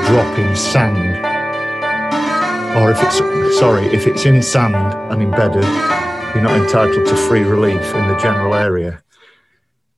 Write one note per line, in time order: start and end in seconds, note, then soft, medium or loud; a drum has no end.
0.00 1.91 D2 medium
0.00 0.67 D3 medium
0.00 0.88 D4 medium
0.04 2.50 A2 medium
0.04 0.32 D5 soft
0.04 tabla na medium
0.04 tabla ge medium
0.34 0.62 D5 soft
0.64 1.30 D3 medium
0.64 0.92 D5 soft
0.64 tabla tin medium
0.64 tabla ge medium
0.95 1.22 D5 soft
1.24 1.51 D5 soft
1.24 tabla na medium
1.30 3.13 D3 medium
1.53 1.80 D5 soft
1.82 2.09 D5 soft
1.82 tabla na medium
1.92 4.35 D2 medium
2.11 2.26 D4 medium
2.11 tabla na medium
2.26 2.41 D#4 medium
2.41 2.99 F4 medium
2.41 tabla te medium
2.51 4.94 A2 medium
2.55 tabla te medium
2.70 2.97 D5 soft
2.70 tabla ke medium
2.84 tabla te medium
2.98 3.15 F#4 medium
2.98 tabla na medium
2.98 tabla ge medium
3.13 3.72 D3 medium
3.13 3.60 G4 medium
3.28 3.56 D5 soft
3.28 tabla te medium
3.57 4.42 D4 medium
3.57 tabla na medium
3.57 tabla ge medium
3.72 5.56 D3 medium
3.87 4.14 D5 soft
4.16 4.43 D5 soft
4.16 tabla tin medium
4.16 tabla ge medium
4.35 6.77 D2 medium
4.46 4.73 D5 soft
4.74 tabla na medium
4.94 7.38 A2 medium
5.33 tabla na medium
5.56 6.16 D3 medium
5.62 5.75 D4 medium
5.76 5.89 D#4 medium
5.90 6.47 F4 medium
5.90 tabla na medium
5.90 tabla ge medium
6.16 7.98 D3 medium
6.16 6.47 D5 soft
6.16 tabla ge medium
6.48 7.08 G4 medium
6.48 tabla na medium
6.48 tabla ge medium
6.77 8.62 D2 medium
6.77 7.05 D5 soft
6.77 tabla ge medium
7.05 7.89 D4 medium
7.05 tabla na loud
7.05 tabla ge medium
7.36 8.62 A2 medium
7.36 7.63 D5 soft
7.65 7.92 D5 soft
7.65 tabla tin medium
7.65 tabla ge medium
7.93 8.20 D5 soft
7.93 tabla na medium
7.98 8.58 D3 medium
8.09 tabla ke medium
8.23 8.50 D5 soft
8.23 tabla na medium
8.52 8.62 D5 soft
8.52 tabla na medium
8.58 8.62 D3 medium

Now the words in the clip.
drop in sand. Or if it's, sorry, if it's in sand and embedded, you're not entitled to free relief in the general area.